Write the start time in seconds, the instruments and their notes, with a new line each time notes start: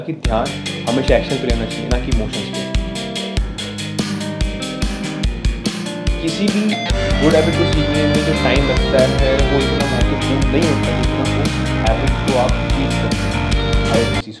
0.24 overdriven electric guitar G2, kick, closed hi-hat
0.46 overdriven electric guitar D3, closed hi-hat
0.66 overdriven electric guitar F3, closed hi-hat
0.87 overdriven electric guitar D4, closed hi-hat
1.07 overdriven electric guitar F3, kick, closed hi-hat
1.27 overdriven electric guitar A#3, closed hi-hat
1.50 overdriven electric guitar F3, kick, closed hi-hat
1.71 overdriven electric guitar D3, closed hi-hat
1.91 overdriven electric guitar C3, kick, closed hi-hat
2.11 overdriven electric guitar C3, kick, closed hi-hat
2.33 overdriven electric guitar G3, closed hi-hat
2.53 overdriven electric guitar E4, closed hi-hat
2.74 overdriven electric guitar G3, kick, closed hi-hat
2.95 overdriven electric guitar A#3, closed hi-hat
3.16 overdriven electric guitar G3, closed hi-hat
3.37 overdriven electric guitar G#2, kick, closed hi-hat
3.58 overdriven electric guitar G#2, closed hi-hat
3.78 overdriven electric guitar D#3, closed hi-hat
3.99 overdriven electric guitar G3, snare, closed hi-hat, tambourine
4.20 overdriven electric guitar D#4, closed hi-hat
4.41 overdriven electric guitar G3, kick, closed hi-hat
4.60 overdriven electric guitar C4, closed hi-hat
4.81 overdriven electric guitar G3, kick, snare, closed hi-hat, tambourine
5.03 overdriven electric guitar D#3, snare, closed hi-hat
5.23 overdriven electric guitar A#2, kick, closed hi-hat
5.44 overdriven electric guitar A#2, kick, closed hi-hat
5.64 overdriven electric guitar F3, snare, closed hi-hat, tambourine
5.86 overdriven electric guitar D4, closed hi-hat
6.07 overdriven electric guitar F3, kick, closed hi-hat
6.27 overdriven electric guitar A3, closed hi-hat
6.48 overdriven electric guitar F3, snare, closed hi-hat, tambourine
6.69 overdriven electric guitar A#2, closed hi-hat
6.73 overdriven electric guitar F5
6.86 overdriven electric guitar C5
6.90 picked electric bass G1, overdriven electric guitar G2 D3 G3 A#3 D4 G4 D5, kick, crash
7.10 picked electric bass G1, overdriven electric guitar G2 D3 G3 A#3 D4 G4, kick, closed hi-hat
7.14 overdriven electric guitar E5
7.22 snare
7.31 picked electric bass G1, overdriven electric guitar G2 D3 G3 A#3 D4 G4, snare, closed hi-hat, tambourine
7.36 overdriven electric guitar F5
7.52 picked electric bass G1, overdriven electric guitar G2 D3 G3 A#3 D4 G4 D5, closed hi-hat
7.73 picked electric bass G1, overdriven electric guitar G2 D3 G3 A#3 D4 G4 D5, kick, closed hi-hat
7.93 picked electric bass G1, overdriven electric guitar G2 D3 G3 A#3 D4 G4 D5, closed hi-hat
8.14 picked electric bass D2, overdriven electric guitar G2 D3 G3 A#3 D4 G4, snare, closed hi-hat, tambourine
8.34 overdriven electric guitar G2 D3 G3 A#3 D4 G4 C5, closed hi-hat
8.54 picked electric bass C2, overdriven electric guitar C3 G3 A#3 E4 G4 C5, kick, closed hi-hat
8.76 picked electric bass C2, overdriven electric guitar C3 G3 A#3 E4 G4 A#4, kick, closed hi-hat
8.96 picked electric bass C2, overdriven electric guitar C3 G3 A#3 E4 G4, snare, closed hi-hat, tambourine
9.17 picked electric bass C2, overdriven electric guitar C3 G3 A#3 E4 G4 A4, kick, closed hi-hat
9.37 picked electric bass C2, overdriven electric guitar C3 G3 A#3 E4 G4, kick, closed hi-hat
9.58 overdriven electric guitar C3 G3 A#3 E4 G4 A#4, closed hi-hat
9.79 picked electric bass A#1, overdriven electric guitar C3 G3 A#3 E4 G4 G#4, snare, closed hi-hat, tambourine
10.01 picked electric bass G#1, overdriven electric guitar G#2 D#3 G#3 C4 D#4 G#4, kick, closed hi-hat
10.21 picked electric bass G#1, overdriven electric guitar G#2 D#3 G#3 C4 D#4 G#4, closed hi-hat
10.42 picked electric bass G#1, overdriven electric guitar G#2 D#3 G#3 C4 D#4 G#4, kick, closed hi-hat
10.61 picked electric bass G#1, overdriven electric guitar G#2 D#3 G#3 C4, snare, closed hi-hat, tambourine
10.65 overdriven electric guitar D#4 G#4
10.82 picked electric bass G#1, overdriven electric guitar G#2 D#3 G#3 C4 D#4 G#4, closed hi-hat
11.03 picked electric bass G#1, overdriven electric guitar G#2 D#3 G#3 C4 D#4 G#4, kick, closed hi-hat
11.25 picked electric bass G#1, overdriven electric guitar G#2 D#3 G#3 C4 D#4 G#4, closed hi-hat
11.45 picked electric bass C2, overdriven electric guitar G#2 D#3 G#3 C4 D#4 G#4, snare, closed hi-hat, tambourine
11.66 overdriven electric guitar G#2 D#3 G#3 C4 D#4 G#4, closed hi-hat
11.86 picked electric bass A#1, overdriven electric guitar A#2 D3 F3 A#3 D4 A#4, kick, closed hi-hat
12.07 picked electric bass A#1, overdriven electric guitar A#2 D3 F3 A#3 D4 A#4, kick, closed hi-hat
12.27 picked electric bass A#1, overdriven electric guitar A#2 D3 F3 A#3 D4 A#4, snare, closed hi-hat, tambourine
12.49 picked electric bass A#1, overdriven electric guitar A#2 D3 F3 A#3 D4 A#4, kick, closed hi-hat
12.70 picked electric bass A#1, overdriven electric guitar A#2 D3 F3 A#3 D4 A#4, kick, closed hi-hat
12.90 overdriven electric guitar A#2 D3 F3 A#3 D4 A#4, closed hi-hat
13.11 picked electric bass G1, overdriven electric guitar A#2 D3 F3 A#3 D4 A#4, snare, closed hi-hat, tambourine
13.31 picked electric bass F1, overdriven electric guitar A#2 D3 F3 A#3 D4 A#4, closed hi-hat
13.52 picked electric bass G1, overdriven electric guitar G2 D3 G3 A#3 D4 A#4, kick, closed hi-hat
13.73 picked electric bass G1, overdriven electric guitar G2 D3 G3 A#3 D4 A#4, kick, closed hi-hat
13.84 snare
13.93 picked electric bass G1, overdriven electric guitar G2 D3 G3 A#3 D4 A#4 D5, snare, closed hi-hat, tambourine
14.14 picked electric bass G1, overdriven electric guitar G2 D3 G3 A#3 D4 A#4 F5, closed hi-hat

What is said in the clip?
कि ध्यान हमेशा एक्शन पे लेना चाहिए, ना कि इमोशंस पे। किसी भी गुड हैबिट को सीखने में जो टाइम लगता है, वो इतना महत्वपूर्ण नहीं होता जितना उस हैबिट को आप रिपीट करते हो, हर एक चीज़